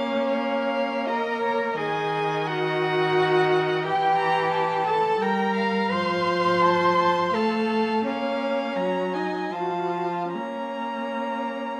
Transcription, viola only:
0.00 1.74 A#3 medium
1.79 3.86 D#3 medium
3.85 5.19 E3 medium
5.20 5.93 G3 medium
5.92 7.34 F3 medium
7.34 8.08 A3 medium
8.07 8.78 A#3 medium
8.79 9.52 F#3 medium
9.53 10.36 F3 medium
10.35 11.79 A#3 medium

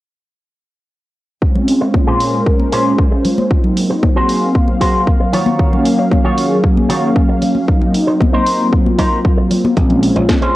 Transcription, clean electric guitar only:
1.81 muted clean electric guitar stroke loud
1.94 muted clean electric guitar stroke soft
2.07 2.40 A#2 medium
2.07 2.40 C#4 medium
2.07 2.40 G#4 medium
2.07 2.40 C5 medium
2.72 2.92 A#2 loud
2.72 2.92 C#4 medium
2.72 2.92 G#4 medium
2.72 2.92 C5 medium
3.11 muted clean electric guitar stroke medium
3.24 muted clean electric guitar stroke soft
3.90 muted clean electric guitar stroke loud
4.03 muted clean electric guitar stroke soft
4.16 4.49 F#4 medium
4.16 4.49 G#4 medium
4.16 4.49 C5 medium
4.81 5.01 F#4 loud
4.81 5.01 G#4 medium
4.81 5.01 C5 loud
5.20 muted clean electric guitar stroke medium
5.33 5.85 D#3 medium
5.33 5.86 F4 medium
5.33 5.86 F#4 medium
5.33 5.86 C#5 medium
5.98 muted clean electric guitar stroke loud
6.11 muted clean electric guitar stroke soft
6.24 6.57 D#3 medium
6.24 6.57 F4 medium
6.24 6.57 F#4 medium
6.24 6.58 C#5 medium
6.89 7.09 D#3 medium
6.89 7.09 F4 medium
6.89 7.10 F#4 medium
6.89 7.10 C#5 medium
7.29 muted clean electric guitar stroke medium
7.42 muted clean electric guitar stroke soft
8.07 muted clean electric guitar stroke loud
8.20 muted clean electric guitar stroke soft
8.33 8.66 D#4 medium
8.33 8.66 A#4 medium
8.33 8.66 C5 medium
8.98 9.18 D#4 loud
8.98 9.18 A#4 loud
8.98 9.18 C5 loud
9.37 muted clean electric guitar stroke medium
9.50 muted clean electric guitar stroke soft
10.16 muted clean electric guitar stroke loud
10.29 muted clean electric guitar stroke soft
10.41 10.56 C#4 medium
10.41 10.56 G#4 medium
10.41 10.56 C5 medium

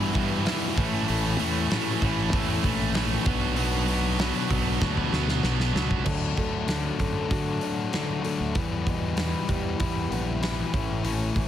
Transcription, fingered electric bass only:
0.00 0.10 G2 loud
0.15 0.41 G2 medium
0.77 0.91 A1 loud
1.10 1.35 A1 loud
1.41 1.66 E2 loud
2.02 2.28 A1 loud
2.34 2.60 E2 loud
2.65 3.17 A#1 medium
3.27 4.31 B1 loud
4.51 4.77 B1 medium
4.82 5.08 D2 loud
5.12 5.39 D2 medium
5.43 5.72 B1 medium
5.75 6.03 C#2 medium
6.07 6.33 D2 medium
6.38 6.90 D2 medium
7.00 7.26 F#2 medium
7.31 7.57 D3 medium
8.40 8.53 D2 medium
8.56 9.34 E2 medium
9.49 9.75 E2 medium
9.81 10.06 E2 medium
10.11 10.63 A#1 medium
10.74 11.00 A1 medium
11.04 11.30 A1 loud
11.37 11.48 A1 medium

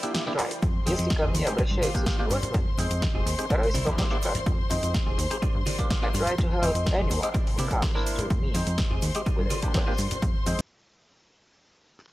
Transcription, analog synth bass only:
0.62 0.79 F2 loud
0.86 0.95 F2 loud
0.98 1.15 F2 medium
1.23 1.30 F1 medium
1.34 1.43 D#2 loud
1.58 1.68 G2 soft
1.71 1.79 G2 medium
2.30 2.39 G2 medium
2.54 2.66 F2 loud
2.67 2.76 F2 soft
2.78 2.86 F2 loud
2.91 3.07 F2 medium
3.14 3.22 F1 medium
3.26 3.34 D#2 loud
3.62 3.72 C2 soft
3.74 3.83 C2 medium
3.87 3.94 E2 medium
4.46 4.63 F2 loud
4.70 4.79 F2 loud
4.83 4.99 F2 medium
5.07 5.15 F1 medium
5.18 5.26 D#2 loud
5.42 5.52 G2 soft
5.55 5.63 G2 medium
6.14 6.23 G2 medium
6.38 6.50 F2 loud
6.62 6.71 F2 loud
6.75 6.91 F2 medium
6.99 7.07 F1 medium
7.10 7.19 D#2 loud
7.47 7.56 C3 soft
7.58 7.67 C3 medium
8.30 8.47 F2 loud
8.54 8.63 F2 loud
8.67 8.83 F2 medium
8.91 8.99 F1 medium
9.02 9.11 D#2 loud
9.26 9.36 G2 soft
9.39 9.46 G2 medium
9.99 10.07 G2 loud
10.22 10.34 F2 loud
10.35 10.44 F2 soft
10.46 10.55 F2 loud

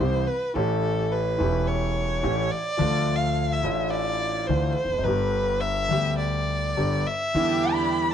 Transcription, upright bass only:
0.00 0.23 C2 medium
0.56 1.36 A1 medium
1.41 2.20 E1 medium
2.24 2.47 A1 medium
2.80 3.60 D2 loud
3.64 4.45 A1 medium
4.49 4.73 D2 medium
4.85 4.90 E1 soft
4.91 4.99 F1 medium
4.99 5.04 F#1 medium
5.05 5.87 G1 medium
5.91 6.73 D2 medium
6.78 7.02 G1 medium
7.35 8.14 E2 medium

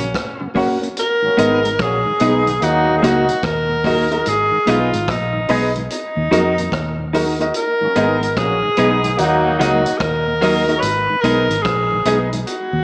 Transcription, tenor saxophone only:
0.00 0.53 C#4 medium
0.99 1.83 A#4 loud
1.82 2.65 G#4 loud
2.63 2.97 F#4 loud
2.98 3.06 G#4 medium
3.05 3.46 F#4 medium
3.44 4.30 A#4 loud
4.29 4.71 G#4 loud
4.69 5.12 F4 medium
5.10 5.68 D#4 medium
5.92 7.10 D#4 medium
7.56 8.39 A#4 loud
8.38 9.20 G#4 loud
9.19 9.58 F#4 medium
9.59 9.99 F#4 medium
9.98 10.79 A#4 loud
10.78 11.23 B4 loud
10.78 10.81 C#5 medium
11.21 11.64 A#4 loud
11.62 12.23 G#4 loud
12.47 12.83 F#4 medium

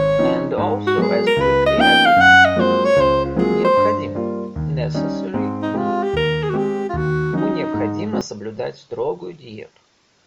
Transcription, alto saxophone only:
0.00 0.47 C#5 medium
0.87 1.04 F#4 medium
1.02 1.26 G#4 medium
1.27 1.43 A#4 loud
1.41 1.65 B4 medium
1.66 1.82 D#5 loud
1.81 2.07 G5 loud
2.06 2.22 F5 loud
2.21 2.47 F#5 loud
2.45 2.62 D#5 medium
2.60 2.86 C5 medium
2.85 3.02 C#5 loud
3.00 3.24 C5 medium
3.25 3.41 F4 soft
3.39 3.63 G#4 medium
3.65 4.00 C5 loud
5.63 5.79 D#4 medium
5.78 6.05 F4 medium
6.03 6.15 G4 medium
6.16 6.45 A#4 loud
6.43 6.51 G#4 medium
6.50 6.58 F#4 medium
6.57 6.89 G4 medium
6.89 6.99 F4 medium
6.97 7.35 F#4 medium
7.37 8.10 D#4 medium

